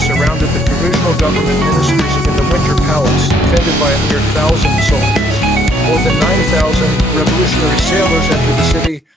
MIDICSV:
0, 0, Header, 1, 6, 480
1, 0, Start_track
1, 0, Tempo, 527241
1, 1330, Time_signature, 4, 2, 24, 8
1, 8087, End_track
2, 0, Start_track
2, 0, Title_t, "Lead electric guitar"
2, 0, Program_c, 0, 29
2, 18, Note_on_c, 0, 78, 84
2, 131, Note_off_c, 0, 78, 0
2, 144, Note_on_c, 0, 76, 97
2, 270, Note_off_c, 0, 76, 0
2, 270, Note_on_c, 0, 73, 103
2, 1191, Note_off_c, 0, 73, 0
2, 1239, Note_on_c, 0, 68, 79
2, 1458, Note_off_c, 0, 68, 0
2, 1470, Note_on_c, 0, 66, 87
2, 1693, Note_off_c, 0, 66, 0
2, 1717, Note_on_c, 0, 64, 85
2, 1830, Note_off_c, 0, 64, 0
2, 1830, Note_on_c, 0, 66, 105
2, 3224, Note_off_c, 0, 66, 0
2, 4232, Note_on_c, 0, 80, 105
2, 4338, Note_off_c, 0, 80, 0
2, 4353, Note_on_c, 0, 76, 82
2, 4468, Note_off_c, 0, 76, 0
2, 4468, Note_on_c, 0, 73, 93
2, 4576, Note_off_c, 0, 73, 0
2, 4579, Note_on_c, 0, 80, 80
2, 4692, Note_off_c, 0, 80, 0
2, 4699, Note_on_c, 0, 76, 86
2, 4828, Note_off_c, 0, 76, 0
2, 4828, Note_on_c, 0, 73, 84
2, 4937, Note_off_c, 0, 73, 0
2, 4945, Note_on_c, 0, 80, 100
2, 5055, Note_off_c, 0, 80, 0
2, 5068, Note_on_c, 0, 78, 88
2, 5177, Note_off_c, 0, 78, 0
2, 5202, Note_on_c, 0, 73, 89
2, 5304, Note_off_c, 0, 73, 0
2, 5317, Note_on_c, 0, 80, 91
2, 5440, Note_off_c, 0, 80, 0
2, 5440, Note_on_c, 0, 78, 102
2, 5543, Note_off_c, 0, 78, 0
2, 5550, Note_on_c, 0, 73, 95
2, 5658, Note_off_c, 0, 73, 0
2, 5664, Note_on_c, 0, 71, 94
2, 6591, Note_off_c, 0, 71, 0
2, 7099, Note_on_c, 0, 73, 88
2, 7103, Note_on_c, 0, 78, 88
2, 7322, Note_off_c, 0, 73, 0
2, 7326, Note_off_c, 0, 78, 0
2, 7333, Note_on_c, 0, 73, 89
2, 7337, Note_on_c, 0, 78, 98
2, 7557, Note_off_c, 0, 73, 0
2, 7569, Note_off_c, 0, 78, 0
2, 7582, Note_on_c, 0, 68, 81
2, 7590, Note_on_c, 0, 76, 98
2, 7796, Note_off_c, 0, 68, 0
2, 7801, Note_off_c, 0, 76, 0
2, 7807, Note_on_c, 0, 68, 88
2, 7812, Note_on_c, 0, 76, 91
2, 8034, Note_off_c, 0, 68, 0
2, 8046, Note_off_c, 0, 76, 0
2, 8046, Note_on_c, 0, 64, 80
2, 8056, Note_on_c, 0, 73, 99
2, 8087, Note_off_c, 0, 64, 0
2, 8087, Note_off_c, 0, 73, 0
2, 8087, End_track
3, 0, Start_track
3, 0, Title_t, "Distorted electric guitar"
3, 0, Program_c, 1, 30
3, 3495, Note_on_c, 1, 49, 81
3, 3729, Note_off_c, 1, 49, 0
3, 3740, Note_on_c, 1, 49, 95
3, 3967, Note_off_c, 1, 49, 0
3, 3978, Note_on_c, 1, 49, 95
3, 4210, Note_off_c, 1, 49, 0
3, 4221, Note_on_c, 1, 49, 101
3, 4449, Note_off_c, 1, 49, 0
3, 4460, Note_on_c, 1, 49, 92
3, 4685, Note_off_c, 1, 49, 0
3, 4696, Note_on_c, 1, 49, 90
3, 4922, Note_off_c, 1, 49, 0
3, 5417, Note_on_c, 1, 59, 80
3, 5655, Note_off_c, 1, 59, 0
3, 5659, Note_on_c, 1, 59, 103
3, 5893, Note_off_c, 1, 59, 0
3, 5903, Note_on_c, 1, 59, 102
3, 6129, Note_off_c, 1, 59, 0
3, 6140, Note_on_c, 1, 59, 106
3, 6371, Note_off_c, 1, 59, 0
3, 6382, Note_on_c, 1, 59, 104
3, 6613, Note_off_c, 1, 59, 0
3, 6624, Note_on_c, 1, 59, 100
3, 6855, Note_off_c, 1, 59, 0
3, 7346, Note_on_c, 1, 52, 74
3, 7573, Note_off_c, 1, 52, 0
3, 7583, Note_on_c, 1, 52, 94
3, 7806, Note_off_c, 1, 52, 0
3, 7817, Note_on_c, 1, 52, 101
3, 8045, Note_off_c, 1, 52, 0
3, 8056, Note_on_c, 1, 52, 97
3, 8087, Note_off_c, 1, 52, 0
3, 8087, End_track
4, 0, Start_track
4, 0, Title_t, "Overdriven electric guitar"
4, 0, Program_c, 2, 29
4, 0, Note_on_c, 2, 40, 80
4, 0, Note_on_c, 2, 47, 88
4, 116, Note_off_c, 2, 40, 0
4, 116, Note_off_c, 2, 47, 0
4, 139, Note_on_c, 2, 40, 73
4, 148, Note_on_c, 2, 47, 85
4, 351, Note_off_c, 2, 40, 0
4, 355, Note_off_c, 2, 47, 0
4, 374, Note_on_c, 2, 40, 76
4, 376, Note_on_c, 2, 47, 79
4, 588, Note_off_c, 2, 40, 0
4, 589, Note_off_c, 2, 47, 0
4, 614, Note_on_c, 2, 40, 72
4, 615, Note_on_c, 2, 47, 76
4, 828, Note_off_c, 2, 40, 0
4, 829, Note_off_c, 2, 47, 0
4, 848, Note_on_c, 2, 40, 79
4, 848, Note_on_c, 2, 47, 84
4, 1065, Note_off_c, 2, 40, 0
4, 1065, Note_off_c, 2, 47, 0
4, 1075, Note_on_c, 2, 42, 75
4, 1083, Note_on_c, 2, 49, 83
4, 1087, Note_on_c, 2, 54, 91
4, 1308, Note_off_c, 2, 42, 0
4, 1312, Note_off_c, 2, 49, 0
4, 1314, Note_off_c, 2, 54, 0
4, 1324, Note_on_c, 2, 42, 92
4, 1333, Note_on_c, 2, 49, 95
4, 1333, Note_on_c, 2, 54, 91
4, 1553, Note_off_c, 2, 42, 0
4, 1557, Note_off_c, 2, 49, 0
4, 1557, Note_off_c, 2, 54, 0
4, 1564, Note_on_c, 2, 42, 69
4, 1570, Note_on_c, 2, 49, 83
4, 1783, Note_off_c, 2, 42, 0
4, 1786, Note_off_c, 2, 49, 0
4, 1801, Note_on_c, 2, 42, 76
4, 1807, Note_on_c, 2, 49, 85
4, 2022, Note_off_c, 2, 42, 0
4, 2024, Note_off_c, 2, 49, 0
4, 2046, Note_on_c, 2, 42, 80
4, 2050, Note_on_c, 2, 49, 80
4, 2264, Note_off_c, 2, 42, 0
4, 2266, Note_off_c, 2, 49, 0
4, 2286, Note_on_c, 2, 42, 70
4, 2289, Note_on_c, 2, 49, 79
4, 2504, Note_off_c, 2, 42, 0
4, 2506, Note_off_c, 2, 49, 0
4, 2530, Note_on_c, 2, 42, 62
4, 2533, Note_on_c, 2, 49, 71
4, 2746, Note_off_c, 2, 42, 0
4, 2747, Note_off_c, 2, 49, 0
4, 2770, Note_on_c, 2, 42, 76
4, 2773, Note_on_c, 2, 49, 86
4, 2986, Note_off_c, 2, 42, 0
4, 2988, Note_off_c, 2, 49, 0
4, 3014, Note_on_c, 2, 42, 82
4, 3020, Note_on_c, 2, 49, 79
4, 3022, Note_on_c, 2, 54, 82
4, 3238, Note_off_c, 2, 42, 0
4, 3241, Note_off_c, 2, 49, 0
4, 3242, Note_off_c, 2, 54, 0
4, 3263, Note_on_c, 2, 37, 89
4, 3271, Note_on_c, 2, 44, 101
4, 3272, Note_on_c, 2, 49, 110
4, 3482, Note_off_c, 2, 37, 0
4, 3486, Note_off_c, 2, 44, 0
4, 3487, Note_off_c, 2, 49, 0
4, 3495, Note_on_c, 2, 37, 64
4, 3499, Note_on_c, 2, 44, 72
4, 3709, Note_off_c, 2, 37, 0
4, 3711, Note_off_c, 2, 44, 0
4, 3735, Note_on_c, 2, 37, 68
4, 3739, Note_on_c, 2, 44, 71
4, 3949, Note_off_c, 2, 37, 0
4, 3951, Note_off_c, 2, 44, 0
4, 3965, Note_on_c, 2, 37, 74
4, 3967, Note_on_c, 2, 44, 81
4, 4184, Note_off_c, 2, 37, 0
4, 4185, Note_off_c, 2, 44, 0
4, 4210, Note_on_c, 2, 37, 67
4, 4212, Note_on_c, 2, 44, 93
4, 4426, Note_off_c, 2, 37, 0
4, 4428, Note_off_c, 2, 44, 0
4, 4452, Note_on_c, 2, 37, 68
4, 4460, Note_on_c, 2, 44, 87
4, 4668, Note_off_c, 2, 37, 0
4, 4671, Note_off_c, 2, 44, 0
4, 4689, Note_on_c, 2, 37, 71
4, 4690, Note_on_c, 2, 44, 94
4, 4906, Note_off_c, 2, 37, 0
4, 4907, Note_off_c, 2, 44, 0
4, 4922, Note_on_c, 2, 37, 79
4, 4929, Note_on_c, 2, 44, 97
4, 4934, Note_on_c, 2, 49, 99
4, 5152, Note_off_c, 2, 37, 0
4, 5156, Note_off_c, 2, 44, 0
4, 5159, Note_off_c, 2, 49, 0
4, 5166, Note_on_c, 2, 47, 97
4, 5174, Note_on_c, 2, 54, 92
4, 5178, Note_on_c, 2, 59, 113
4, 5395, Note_off_c, 2, 47, 0
4, 5399, Note_off_c, 2, 54, 0
4, 5400, Note_off_c, 2, 59, 0
4, 5415, Note_on_c, 2, 47, 75
4, 5415, Note_on_c, 2, 54, 84
4, 5629, Note_off_c, 2, 54, 0
4, 5630, Note_off_c, 2, 47, 0
4, 5652, Note_on_c, 2, 47, 77
4, 5658, Note_on_c, 2, 54, 83
4, 5869, Note_off_c, 2, 47, 0
4, 5871, Note_off_c, 2, 54, 0
4, 5894, Note_on_c, 2, 47, 73
4, 5898, Note_on_c, 2, 54, 87
4, 6109, Note_off_c, 2, 47, 0
4, 6111, Note_off_c, 2, 54, 0
4, 6130, Note_on_c, 2, 47, 73
4, 6133, Note_on_c, 2, 54, 76
4, 6348, Note_off_c, 2, 47, 0
4, 6349, Note_off_c, 2, 54, 0
4, 6358, Note_on_c, 2, 47, 67
4, 6364, Note_on_c, 2, 54, 69
4, 6582, Note_off_c, 2, 47, 0
4, 6585, Note_off_c, 2, 54, 0
4, 6602, Note_on_c, 2, 47, 75
4, 6604, Note_on_c, 2, 54, 93
4, 6824, Note_off_c, 2, 47, 0
4, 6825, Note_off_c, 2, 54, 0
4, 6836, Note_on_c, 2, 47, 87
4, 6840, Note_on_c, 2, 54, 97
4, 6846, Note_on_c, 2, 59, 90
4, 7071, Note_off_c, 2, 47, 0
4, 7073, Note_off_c, 2, 54, 0
4, 7076, Note_off_c, 2, 59, 0
4, 7083, Note_on_c, 2, 40, 89
4, 7090, Note_on_c, 2, 47, 102
4, 7091, Note_on_c, 2, 52, 104
4, 7314, Note_off_c, 2, 40, 0
4, 7315, Note_off_c, 2, 47, 0
4, 7318, Note_off_c, 2, 52, 0
4, 7326, Note_on_c, 2, 47, 76
4, 7328, Note_on_c, 2, 40, 73
4, 7546, Note_off_c, 2, 47, 0
4, 7547, Note_off_c, 2, 40, 0
4, 7564, Note_on_c, 2, 40, 80
4, 7569, Note_on_c, 2, 47, 80
4, 7786, Note_off_c, 2, 40, 0
4, 7788, Note_off_c, 2, 47, 0
4, 7806, Note_on_c, 2, 40, 74
4, 7812, Note_on_c, 2, 47, 77
4, 8026, Note_off_c, 2, 40, 0
4, 8029, Note_off_c, 2, 47, 0
4, 8045, Note_on_c, 2, 40, 80
4, 8049, Note_on_c, 2, 47, 88
4, 8087, Note_off_c, 2, 40, 0
4, 8087, Note_off_c, 2, 47, 0
4, 8087, End_track
5, 0, Start_track
5, 0, Title_t, "Picked electric bass"
5, 0, Program_c, 3, 34
5, 129, Note_on_c, 3, 40, 97
5, 300, Note_off_c, 3, 40, 0
5, 364, Note_on_c, 3, 28, 88
5, 536, Note_off_c, 3, 28, 0
5, 605, Note_on_c, 3, 28, 95
5, 777, Note_off_c, 3, 28, 0
5, 854, Note_on_c, 3, 40, 97
5, 1023, Note_off_c, 3, 40, 0
5, 1086, Note_on_c, 3, 30, 87
5, 1258, Note_off_c, 3, 30, 0
5, 1326, Note_on_c, 3, 30, 87
5, 1498, Note_off_c, 3, 30, 0
5, 1565, Note_on_c, 3, 39, 97
5, 1737, Note_off_c, 3, 39, 0
5, 1807, Note_on_c, 3, 37, 82
5, 1978, Note_off_c, 3, 37, 0
5, 2048, Note_on_c, 3, 30, 97
5, 2219, Note_off_c, 3, 30, 0
5, 2289, Note_on_c, 3, 30, 91
5, 2459, Note_off_c, 3, 30, 0
5, 2528, Note_on_c, 3, 30, 84
5, 2699, Note_off_c, 3, 30, 0
5, 2768, Note_on_c, 3, 30, 97
5, 2939, Note_off_c, 3, 30, 0
5, 3004, Note_on_c, 3, 27, 94
5, 3176, Note_off_c, 3, 27, 0
5, 3247, Note_on_c, 3, 25, 93
5, 3419, Note_off_c, 3, 25, 0
5, 3488, Note_on_c, 3, 25, 93
5, 3659, Note_off_c, 3, 25, 0
5, 3733, Note_on_c, 3, 25, 86
5, 3902, Note_off_c, 3, 25, 0
5, 3971, Note_on_c, 3, 37, 96
5, 4141, Note_off_c, 3, 37, 0
5, 4213, Note_on_c, 3, 25, 90
5, 4382, Note_off_c, 3, 25, 0
5, 4452, Note_on_c, 3, 25, 88
5, 4622, Note_off_c, 3, 25, 0
5, 4693, Note_on_c, 3, 37, 95
5, 4862, Note_off_c, 3, 37, 0
5, 4933, Note_on_c, 3, 25, 91
5, 5103, Note_off_c, 3, 25, 0
5, 5168, Note_on_c, 3, 35, 91
5, 5339, Note_off_c, 3, 35, 0
5, 5411, Note_on_c, 3, 32, 95
5, 5582, Note_off_c, 3, 32, 0
5, 5653, Note_on_c, 3, 30, 90
5, 5823, Note_off_c, 3, 30, 0
5, 5890, Note_on_c, 3, 35, 90
5, 6061, Note_off_c, 3, 35, 0
5, 6129, Note_on_c, 3, 35, 85
5, 6301, Note_off_c, 3, 35, 0
5, 6369, Note_on_c, 3, 35, 90
5, 6541, Note_off_c, 3, 35, 0
5, 6617, Note_on_c, 3, 35, 86
5, 6786, Note_off_c, 3, 35, 0
5, 6860, Note_on_c, 3, 35, 100
5, 7028, Note_off_c, 3, 35, 0
5, 7088, Note_on_c, 3, 28, 99
5, 7260, Note_off_c, 3, 28, 0
5, 7338, Note_on_c, 3, 28, 93
5, 7507, Note_off_c, 3, 28, 0
5, 7578, Note_on_c, 3, 28, 96
5, 7747, Note_off_c, 3, 28, 0
5, 7817, Note_on_c, 3, 40, 92
5, 7986, Note_off_c, 3, 40, 0
5, 8049, Note_on_c, 3, 28, 96
5, 8087, Note_off_c, 3, 28, 0
5, 8087, End_track
6, 0, Start_track
6, 0, Title_t, "Drums"
6, 121, Note_on_c, 9, 46, 60
6, 212, Note_off_c, 9, 46, 0
6, 246, Note_on_c, 9, 36, 91
6, 337, Note_off_c, 9, 36, 0
6, 364, Note_on_c, 9, 46, 64
6, 366, Note_on_c, 9, 36, 79
6, 455, Note_off_c, 9, 46, 0
6, 457, Note_off_c, 9, 36, 0
6, 604, Note_on_c, 9, 46, 56
6, 606, Note_on_c, 9, 36, 72
6, 695, Note_off_c, 9, 46, 0
6, 697, Note_off_c, 9, 36, 0
6, 846, Note_on_c, 9, 46, 75
6, 854, Note_on_c, 9, 38, 105
6, 937, Note_off_c, 9, 46, 0
6, 945, Note_off_c, 9, 38, 0
6, 1087, Note_on_c, 9, 36, 107
6, 1089, Note_on_c, 9, 46, 61
6, 1178, Note_off_c, 9, 36, 0
6, 1180, Note_off_c, 9, 46, 0
6, 1329, Note_on_c, 9, 46, 77
6, 1420, Note_off_c, 9, 46, 0
6, 1566, Note_on_c, 9, 46, 57
6, 1657, Note_off_c, 9, 46, 0
6, 1806, Note_on_c, 9, 46, 85
6, 1815, Note_on_c, 9, 38, 123
6, 1897, Note_off_c, 9, 46, 0
6, 1906, Note_off_c, 9, 38, 0
6, 2047, Note_on_c, 9, 46, 60
6, 2048, Note_on_c, 9, 36, 82
6, 2138, Note_off_c, 9, 46, 0
6, 2139, Note_off_c, 9, 36, 0
6, 2169, Note_on_c, 9, 36, 88
6, 2261, Note_off_c, 9, 36, 0
6, 2286, Note_on_c, 9, 46, 76
6, 2287, Note_on_c, 9, 36, 82
6, 2377, Note_off_c, 9, 46, 0
6, 2379, Note_off_c, 9, 36, 0
6, 2526, Note_on_c, 9, 46, 64
6, 2529, Note_on_c, 9, 36, 72
6, 2617, Note_off_c, 9, 46, 0
6, 2620, Note_off_c, 9, 36, 0
6, 2780, Note_on_c, 9, 38, 59
6, 2871, Note_off_c, 9, 38, 0
6, 3008, Note_on_c, 9, 45, 90
6, 3099, Note_off_c, 9, 45, 0
6, 3131, Note_on_c, 9, 43, 91
6, 3222, Note_off_c, 9, 43, 0
6, 3248, Note_on_c, 9, 49, 97
6, 3250, Note_on_c, 9, 36, 120
6, 3339, Note_off_c, 9, 49, 0
6, 3341, Note_off_c, 9, 36, 0
6, 3488, Note_on_c, 9, 46, 61
6, 3579, Note_off_c, 9, 46, 0
6, 3729, Note_on_c, 9, 46, 88
6, 3737, Note_on_c, 9, 38, 126
6, 3820, Note_off_c, 9, 46, 0
6, 3828, Note_off_c, 9, 38, 0
6, 3966, Note_on_c, 9, 46, 69
6, 4057, Note_off_c, 9, 46, 0
6, 4089, Note_on_c, 9, 36, 89
6, 4180, Note_off_c, 9, 36, 0
6, 4211, Note_on_c, 9, 36, 79
6, 4211, Note_on_c, 9, 46, 77
6, 4302, Note_off_c, 9, 36, 0
6, 4302, Note_off_c, 9, 46, 0
6, 4449, Note_on_c, 9, 46, 55
6, 4450, Note_on_c, 9, 36, 77
6, 4540, Note_off_c, 9, 46, 0
6, 4541, Note_off_c, 9, 36, 0
6, 4692, Note_on_c, 9, 46, 73
6, 4700, Note_on_c, 9, 38, 107
6, 4783, Note_off_c, 9, 46, 0
6, 4791, Note_off_c, 9, 38, 0
6, 4930, Note_on_c, 9, 46, 58
6, 5021, Note_off_c, 9, 46, 0
6, 5169, Note_on_c, 9, 46, 81
6, 5170, Note_on_c, 9, 36, 110
6, 5260, Note_off_c, 9, 46, 0
6, 5261, Note_off_c, 9, 36, 0
6, 5408, Note_on_c, 9, 46, 61
6, 5499, Note_off_c, 9, 46, 0
6, 5653, Note_on_c, 9, 46, 88
6, 5661, Note_on_c, 9, 38, 114
6, 5744, Note_off_c, 9, 46, 0
6, 5752, Note_off_c, 9, 38, 0
6, 5895, Note_on_c, 9, 46, 61
6, 5986, Note_off_c, 9, 46, 0
6, 6012, Note_on_c, 9, 36, 95
6, 6103, Note_off_c, 9, 36, 0
6, 6132, Note_on_c, 9, 36, 88
6, 6136, Note_on_c, 9, 46, 77
6, 6223, Note_off_c, 9, 36, 0
6, 6227, Note_off_c, 9, 46, 0
6, 6371, Note_on_c, 9, 36, 83
6, 6372, Note_on_c, 9, 46, 54
6, 6462, Note_off_c, 9, 36, 0
6, 6463, Note_off_c, 9, 46, 0
6, 6612, Note_on_c, 9, 46, 88
6, 6620, Note_on_c, 9, 38, 113
6, 6703, Note_off_c, 9, 46, 0
6, 6711, Note_off_c, 9, 38, 0
6, 6853, Note_on_c, 9, 46, 68
6, 6944, Note_off_c, 9, 46, 0
6, 7087, Note_on_c, 9, 57, 105
6, 7089, Note_on_c, 9, 36, 112
6, 7178, Note_off_c, 9, 57, 0
6, 7181, Note_off_c, 9, 36, 0
6, 7334, Note_on_c, 9, 46, 54
6, 7425, Note_off_c, 9, 46, 0
6, 7567, Note_on_c, 9, 46, 90
6, 7575, Note_on_c, 9, 38, 124
6, 7658, Note_off_c, 9, 46, 0
6, 7666, Note_off_c, 9, 38, 0
6, 7810, Note_on_c, 9, 46, 68
6, 7901, Note_off_c, 9, 46, 0
6, 7931, Note_on_c, 9, 36, 92
6, 8022, Note_off_c, 9, 36, 0
6, 8048, Note_on_c, 9, 46, 78
6, 8051, Note_on_c, 9, 36, 87
6, 8087, Note_off_c, 9, 36, 0
6, 8087, Note_off_c, 9, 46, 0
6, 8087, End_track
0, 0, End_of_file